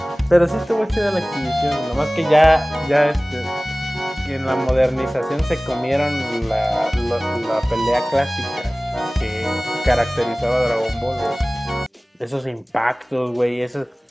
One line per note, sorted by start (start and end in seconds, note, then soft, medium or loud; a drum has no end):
0.00 0.13 C#3 medium
0.00 0.14 F#3 medium
0.00 0.14 A#3 medium
0.00 0.14 C#4 medium
0.08 snare soft
0.19 0.61 C#2 medium
0.19 kick loud
0.46 0.62 C#3 medium
0.46 0.63 F#3 medium
0.46 0.63 A#3 medium
0.46 0.63 C#4 medium
0.46 snare soft
0.57 snare soft
0.68 0.84 C#3 medium
0.68 0.84 F#3 medium
0.68 0.85 A#3 medium
0.68 0.85 C#4 medium
0.68 snare soft
0.90 1.22 G#2 loud
0.90 1.34 G#5 loud
0.90 kick medium
1.04 snare soft
1.20 1.36 D#3 medium
1.20 1.36 G#3 medium
1.20 1.36 B3 medium
1.20 1.37 D#4 medium
1.20 snare soft
1.31 1.36 F#5 medium
1.31 1.39 G#5 medium
1.31 snare soft
1.37 1.46 F#5 medium
1.42 1.73 D#2 medium
1.42 1.73 F5 loud
1.42 snare soft
1.57 snare soft
1.70 1.87 D#3 soft
1.70 1.87 G#3 soft
1.70 1.87 B3 medium
1.70 1.88 D#4 medium
1.70 1.94 D#5 medium
1.70 snare soft
1.81 snare soft
1.93 2.24 G#2 medium
1.93 2.26 C#5 loud
1.93 kick medium
1.93 snare soft
2.21 2.38 D#3 medium
2.21 2.39 G#3 medium
2.21 2.39 B3 medium
2.21 2.39 D#4 medium
2.21 2.49 B4 medium
2.21 snare soft
2.33 snare soft
2.44 2.87 D#2 medium
2.44 2.75 G#5 medium
2.44 kick medium
2.70 2.86 D#3 medium
2.70 2.86 G#3 medium
2.70 2.87 B3 medium
2.70 2.87 D#4 medium
2.70 snare soft
2.74 2.98 F#5 medium
2.82 snare soft
2.93 3.09 D#3 medium
2.93 3.10 G#3 medium
2.93 3.10 B3 medium
2.93 3.10 D#4 medium
2.93 3.13 F5 medium
2.93 snare soft
3.11 3.20 G#5 medium
3.11 kick medium
3.16 3.47 F#2 medium
3.16 4.97 F#5 medium
3.30 snare soft
3.43 3.60 C#3 medium
3.43 3.60 F#3 medium
3.43 3.60 A#3 soft
3.43 3.61 C#4 medium
3.43 snare soft
3.55 snare soft
3.65 3.97 C#2 medium
3.65 snare soft
3.82 snare soft
3.94 4.11 C#3 medium
3.94 4.11 F#3 medium
3.94 4.12 A#3 soft
3.94 4.12 C#4 medium
3.94 snare soft
4.07 snare soft
4.17 4.48 F#2 medium
4.17 kick medium
4.17 snare soft
4.46 4.63 C#3 medium
4.46 4.63 F#3 medium
4.46 4.64 A#3 medium
4.46 4.64 C#4 medium
4.46 snare soft
4.58 snare soft
4.69 5.11 C#2 medium
4.69 kick loud
4.82 snare soft
4.95 5.11 C#3 medium
4.95 5.12 F#3 medium
4.95 5.12 A#3 medium
4.95 5.12 C#4 medium
4.95 snare soft
5.06 snare soft
5.17 5.33 C#3 medium
5.17 5.33 F#3 medium
5.17 5.34 A#3 medium
5.17 5.34 C#4 medium
5.29 snare soft
5.39 5.71 B1 medium
5.39 5.72 D#5 medium
5.39 kick loud
5.54 snare soft
5.68 5.85 D#3 soft
5.68 5.85 F#3 soft
5.68 5.85 B3 medium
5.68 5.86 D#4 medium
5.68 5.96 F5 medium
5.68 snare soft
5.90 6.22 F#2 medium
5.90 6.32 F#5 loud
5.90 snare soft
6.18 6.35 D#3 medium
6.18 6.36 F#3 soft
6.18 6.36 B3 soft
6.18 6.36 D#4 medium
6.18 snare soft
6.30 6.37 F#5 medium
6.30 snare soft
6.42 6.74 B1 loud
6.42 6.87 F5 loud
6.42 kick medium
6.42 snare soft
6.71 6.87 D#3 medium
6.71 6.87 F#3 medium
6.71 6.88 B3 medium
6.71 6.88 D#4 medium
6.71 snare soft
6.82 6.98 F#5 medium
6.82 snare soft
6.93 7.36 F#2 medium
6.93 7.22 G#5 medium
6.93 kick loud
7.06 snare soft
7.19 7.35 D#3 medium
7.19 7.35 F#3 medium
7.19 7.36 B3 medium
7.19 7.36 D#4 medium
7.19 7.45 F#5 medium
7.19 snare soft
7.42 7.57 D#3 medium
7.42 7.58 F#3 medium
7.42 7.58 B3 medium
7.42 7.58 D#4 medium
7.42 7.64 A#5 medium
7.42 snare soft
7.52 snare soft
7.63 7.94 B1 medium
7.63 7.96 B5 loud
7.63 kick medium
7.78 snare soft
7.91 8.08 D#3 medium
7.91 8.08 F#3 medium
7.91 8.09 B3 medium
7.91 8.09 D#4 medium
7.91 8.20 A#5 medium
7.91 snare soft
8.14 8.45 F#2 medium
8.14 snare soft
8.18 8.58 G#5 loud
8.42 8.59 D#3 soft
8.42 8.59 F#3 medium
8.42 8.60 B3 soft
8.42 8.60 D#4 medium
8.42 snare soft
8.53 8.67 F#5 medium
8.53 snare soft
8.64 8.96 B1 medium
8.64 kick medium
8.64 snare soft
8.69 8.99 F5 medium
8.93 9.10 D#3 medium
8.93 9.10 F#3 medium
8.93 9.10 B3 medium
8.93 9.11 D#4 medium
8.98 9.21 D#5 medium
9.04 snare soft
9.16 9.58 F#2 medium
9.16 9.91 F#5 loud
9.16 kick medium
9.28 snare soft
9.41 9.59 D#3 medium
9.41 9.59 F#3 medium
9.41 9.59 B3 medium
9.41 9.60 D#4 medium
9.41 snare soft
9.64 9.81 D#3 medium
9.64 9.81 F#3 medium
9.64 9.82 B3 medium
9.64 9.82 D#4 medium
9.64 snare soft
9.74 snare soft
9.86 10.17 F#1 medium
9.86 10.22 D#5 loud
9.86 kick medium
10.00 snare soft
10.14 10.32 C#3 medium
10.14 10.32 F#3 medium
10.14 10.33 A#3 medium
10.14 10.33 C#4 medium
10.14 snare soft
10.21 10.44 F5 medium
10.37 10.69 C#2 medium
10.37 snare soft
10.43 10.80 F#5 loud
10.65 10.82 C#3 medium
10.65 10.83 F#3 medium
10.65 10.83 A#3 medium
10.65 10.83 C#4 medium
10.65 snare soft
10.77 snare soft
10.83 10.94 F#5 medium
10.88 11.20 F#1 medium
10.88 kick medium
10.88 snare soft
10.93 11.33 F5 medium
11.17 11.34 C#3 medium
11.17 11.34 F#3 medium
11.17 11.35 A#3 medium
11.17 11.35 C#4 medium
11.17 snare soft
11.29 11.36 F#5 medium
11.29 snare soft
11.35 11.39 F5 medium
11.35 11.44 F#5 medium
11.41 11.83 C#2 medium
11.41 11.70 G#5 medium
11.41 kick loud
11.54 snare soft
11.66 11.82 C#3 medium
11.66 11.82 F#3 medium
11.66 11.83 A#3 medium
11.66 11.83 C#4 medium
11.66 11.86 F#5 medium
11.66 snare soft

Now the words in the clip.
Pero sí estuvo chida la exhibición, nomás que ya, ya este, en la modernización se comieron la, la- la pelea clásica que, que caracterizaba a Dragon Ball, güey. Esos impactos, güey, eso,